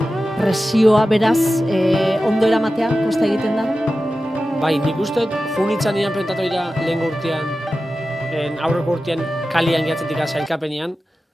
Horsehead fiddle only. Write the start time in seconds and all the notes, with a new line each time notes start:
0.03 G4
0.40 A4
0.52 G4
1.23 E4
1.71 E4
1.94 G4
2.19 G4
2.45 E4
2.55 D4
2.79 E4
2.90 E4
3.14 C4
3.63 D4
3.88 C4
4.39 C#4
4.53 C4
4.68 C#4
4.82 C4
5.32 D5
5.56 C5
5.79 E5
6.03 D5
6.27 E5
6.51 G5
6.75 E5
6.99 E5
7.12 D5
7.23 D5
7.66 G5
7.71 E5
9.18 D5
9.43 C5
9.67 E5
9.90 D5
10.16 E5
10.39 G5